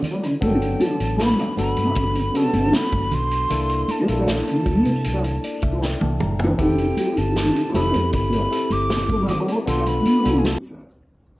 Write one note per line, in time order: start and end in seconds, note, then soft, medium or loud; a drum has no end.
0.03 closed hi-hat medium
0.03 low conga medium
0.23 closed hi-hat soft
0.41 0.74 G1 medium
0.41 1.30 F#3 medium
0.41 1.29 B3 medium
0.41 1.29 D4 medium
0.41 1.30 A4 medium
0.41 0.84 G5 medium
0.41 kick loud
0.41 closed hi-hat medium
0.41 low conga soft
0.62 closed hi-hat soft
0.80 1.20 A5 medium
0.80 closed hi-hat medium
0.80 high conga medium
1.00 1.32 A1 medium
1.00 closed hi-hat medium
1.19 1.56 B5 medium
1.19 snare medium
1.19 closed hi-hat medium
1.19 muted conga soft
1.19 high conga medium
1.39 closed hi-hat soft
1.57 1.74 G1 medium
1.57 2.16 B3 medium
1.57 2.16 D4 medium
1.57 2.16 F#4 medium
1.57 2.17 A4 medium
1.57 2.38 B5 medium
1.57 closed hi-hat medium
1.57 high conga medium
1.77 1.93 G2 medium
1.77 closed hi-hat soft
1.95 2.29 G1 medium
1.95 kick medium
1.95 closed hi-hat medium
2.15 closed hi-hat soft
2.34 3.22 B3 medium
2.34 3.22 D4 medium
2.34 3.23 F#4 medium
2.34 3.23 A4 medium
2.34 2.77 A5 medium
2.34 closed hi-hat medium
2.53 2.70 G1 medium
2.53 closed hi-hat soft
2.53 high conga medium
2.73 3.16 B5 medium
2.73 snare medium
2.73 closed hi-hat medium
2.92 3.09 G1 medium
2.92 kick medium
2.92 closed hi-hat soft
2.92 high conga medium
3.11 3.44 B1 medium
3.11 3.93 C6 loud
3.11 closed hi-hat medium
3.11 low conga medium
3.31 closed hi-hat soft
3.50 3.83 C2 medium
3.50 3.94 A#3 medium
3.50 3.94 D4 medium
3.50 3.94 E4 medium
3.50 3.95 A4 medium
3.50 closed hi-hat medium
3.50 low conga soft
3.70 closed hi-hat soft
3.88 4.29 A5 medium
3.88 closed hi-hat medium
3.88 high conga medium
4.07 4.41 A#1 medium
4.07 5.24 A#3 medium
4.07 5.25 D4 soft
4.07 5.25 E4 soft
4.07 5.26 A4 medium
4.07 closed hi-hat medium
4.27 5.79 A5 medium
4.27 snare medium
4.27 closed hi-hat medium
4.27 high conga medium
4.48 closed hi-hat soft
4.66 4.82 D2 medium
4.66 kick medium
4.66 closed hi-hat medium
4.66 muted conga soft
4.66 high conga medium
4.85 5.08 C3 medium
4.85 closed hi-hat soft
5.04 5.37 C2 medium
5.04 closed hi-hat medium
5.04 muted conga soft
5.24 closed hi-hat soft
5.43 5.62 D5 medium
5.43 closed hi-hat medium
5.43 muted conga soft
5.62 5.95 C2 medium
5.62 5.81 E5 medium
5.62 kick medium
5.62 closed hi-hat soft
5.62 high conga medium
5.82 6.00 G5 medium
5.82 snare soft
6.01 6.18 C2 medium
6.01 6.19 A5 medium
6.01 high tom soft
6.01 high conga medium
6.20 6.53 F#1 medium
6.20 6.56 A#5 medium
6.20 mid tom medium
6.20 muted conga soft
6.20 low conga medium
6.39 floor tom medium
6.58 6.91 F1 medium
6.58 7.46 C4 medium
6.58 7.46 E4 medium
6.58 7.47 G4 medium
6.58 7.47 A4 medium
6.58 7.20 G5 medium
6.58 kick loud
6.58 closed hi-hat medium
6.58 low conga soft
6.78 closed hi-hat soft
6.97 closed hi-hat medium
6.97 muted conga soft
6.97 high conga medium
7.17 7.49 G1 medium
7.17 7.75 A5 medium
7.17 closed hi-hat medium
7.36 snare medium
7.36 closed hi-hat medium
7.36 muted conga soft
7.36 high conga medium
7.56 closed hi-hat medium
7.74 7.91 F1 medium
7.74 8.32 C4 medium
7.74 8.33 E4 medium
7.74 8.33 G4 medium
7.74 8.33 A4 medium
7.74 8.11 B5 medium
7.74 closed hi-hat medium
7.74 muted conga soft
7.74 high conga medium
7.94 8.10 F2 medium
7.94 closed hi-hat soft
8.13 8.46 G1 medium
8.13 8.74 B5 medium
8.13 kick medium
8.13 closed hi-hat medium
8.33 closed hi-hat soft
8.51 9.39 C4 medium
8.51 9.39 E4 medium
8.51 9.39 G4 medium
8.51 9.39 A4 medium
8.51 closed hi-hat medium
8.51 muted conga soft
8.70 9.35 G1 medium
8.70 9.29 D6 medium
8.70 closed hi-hat soft
8.70 high conga medium
8.90 snare loud
8.90 closed hi-hat medium
8.90 muted conga soft
9.09 kick medium
9.09 closed hi-hat soft
9.09 high conga medium
9.28 9.38 D6 medium
9.28 closed hi-hat medium
9.28 low conga medium
9.48 closed hi-hat soft
9.66 10.00 B1 medium
9.66 10.10 B3 medium
9.66 10.11 D4 medium
9.66 10.11 F4 medium
9.66 10.11 A4 medium
9.66 9.89 C6 medium
9.66 closed hi-hat medium
9.66 muted conga soft
9.66 low conga soft
9.86 10.40 B5 medium
9.86 closed hi-hat soft
10.05 closed hi-hat medium
10.05 high conga medium
10.23 10.57 C2 medium
10.23 10.58 B3 medium
10.23 10.58 D4 soft
10.23 10.58 F4 medium
10.23 10.58 A4 medium
10.23 closed hi-hat medium
10.39 10.47 G#5 medium
10.44 10.58 A5 medium
10.44 snare medium
10.44 closed hi-hat medium
10.44 muted conga soft
10.44 high conga medium